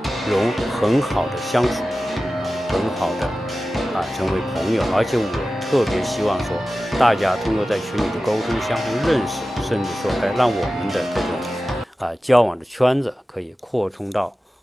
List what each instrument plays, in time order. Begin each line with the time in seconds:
0.04 picked electric bass C2, overdriven electric guitar G3 C4 D#4 G4, kick, crash
0.08 lead electric guitar C5
0.30 picked electric bass C2, lead electric guitar A#4, open hi-hat
0.58 picked electric bass C2, overdriven electric guitar G3 C4 D#4 G4, kick, snare
0.84 overdriven electric guitar G3 C4 D#4 G4, lead electric guitar C5, open hi-hat
1.09 picked electric bass G2, overdriven electric guitar G3 C4 D#4 G4, lead electric guitar C5, kick
1.37 open hi-hat
1.63 picked electric bass C2, overdriven electric guitar G3 C4 D#4 G4, lead electric guitar D#5, kick, snare
1.91 overdriven electric guitar G3 C4 D#4 G4, open hi-hat
2.06 snare
2.16 picked electric bass F2, overdriven electric guitar F3 C4 D#4 A4, lead electric guitar D#5, kick
2.44 open hi-hat
2.69 picked electric bass F2, overdriven electric guitar F3 C4 D#4 A4, lead electric guitar C5, kick, snare
2.95 overdriven electric guitar F3 C4 D#4 A4, open hi-hat
3.21 picked electric bass D#2, overdriven electric guitar F3 C4 D#4 A4, lead electric guitar C5, kick
3.48 open hi-hat
3.74 picked electric bass D2, overdriven electric guitar F3 C4 D#4 A4, kick, snare
3.99 picked electric bass C2, overdriven electric guitar G3 C4 D#4 G4, open hi-hat
4.28 overdriven electric guitar G3 C4 D#4 G4, lead electric guitar C5, kick
4.51 picked electric bass C2
4.55 lead electric guitar A#4, open hi-hat
4.80 picked electric bass C2, overdriven electric guitar G3 C4 D#4 G4, kick, snare
5.07 overdriven electric guitar G3 C4 D#4 G4, lead electric guitar C5, open hi-hat
5.33 picked electric bass G2, overdriven electric guitar G3 C4 D#4 G4, lead electric guitar C5, kick
5.61 open hi-hat
5.87 picked electric bass C2, overdriven electric guitar G3 C4 D#4 G4, kick, snare
5.92 lead electric guitar D#5
6.13 overdriven electric guitar G3 C4 D#4 G4, open hi-hat
6.39 picked electric bass A#1, overdriven electric guitar F3 A#3 D4 A#4, kick
6.45 lead electric guitar D5
6.66 open hi-hat
6.92 picked electric bass A#1, overdriven electric guitar F3 A#3 D4 A#4, kick, snare
6.98 lead electric guitar A#4
7.19 overdriven electric guitar F3 A#3 D4 A#4, open hi-hat
7.44 picked electric bass G1, overdriven electric guitar F3 A#3, kick
7.48 overdriven electric guitar D4 A#4, lead electric guitar A#4
7.71 open hi-hat
7.97 picked electric bass A#1, overdriven electric guitar F3 A#3 D4 A#4, kick, snare
8.25 overdriven electric guitar F3 A#3 D4 A#4, open hi-hat
8.38 snare
8.49 picked electric bass C2, overdriven electric guitar G3, kick, crash
8.54 overdriven electric guitar C4 D#4 G4, lead electric guitar D#5
8.76 picked electric bass C2, open hi-hat
9.03 picked electric bass C2, overdriven electric guitar G3 C4 D#4 G4, lead electric guitar G5, kick, snare
9.30 overdriven electric guitar G3 C4 D#4 G4, open hi-hat
9.56 picked electric bass G2, overdriven electric guitar G3 C4 D#4 G4, lead electric guitar G5, kick
9.84 open hi-hat
10.09 picked electric bass C2, overdriven electric guitar G3 C4 D#4 G4, kick, snare
10.36 overdriven electric guitar G3 C4 D#4 G4, lead electric guitar F5, open hi-hat
10.62 picked electric bass F2, overdriven electric guitar F3 C4 D#4 A4, kick
10.89 lead electric guitar D#5, open hi-hat
11.15 picked electric bass F2, overdriven electric guitar F3 C4 D#4 A4, lead electric guitar C5, kick, snare
11.42 overdriven electric guitar F3 C4 D#4 A4, open hi-hat
11.68 picked electric bass D#2, overdriven electric guitar F3 C4 D#4, kick
11.72 overdriven electric guitar A4